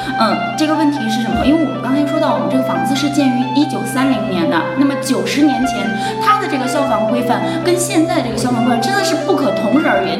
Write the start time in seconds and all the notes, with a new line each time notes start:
0.07 C3 G5
0.31 F5
0.53 G5
0.74 A5
0.96 G5
1.32 F5
1.42 E5
1.74 D5
1.84 E5
2.07 E5
2.30 D5
2.35 C5 D5
2.52 E5
2.75 G5
2.95 F5
3.20 G5
3.42 A5
3.62 G5
3.96 E5 F5
4.02 F5
4.09 E5
4.41 D5
4.52 C5
5.39 C3 G4 G5
5.62 F4 F5
5.85 G4 G5
6.06 A4 A5
6.27 G4 G5
6.63 F5
6.72 E4 E5
7.07 D4 D5
7.17 E4 E5
7.39 E4 E5
7.61 D4 D5
7.82 E4
7.88 E5
8.49 F4
8.55 F5
8.66 A4
8.72 G4
8.77 G5
8.93 E4
8.99 E5
9.15 D4
9.20 D5
9.39 E4 E5
9.72 F4 F5
10.04 F4 F5
10.10 F4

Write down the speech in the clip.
嗯，这个问题是什么？因为我们刚才说到，我们这个房子是建于一九三零年的，那么九十年前它的这个消防规范跟现在这个消防规范真的是不可同日而语。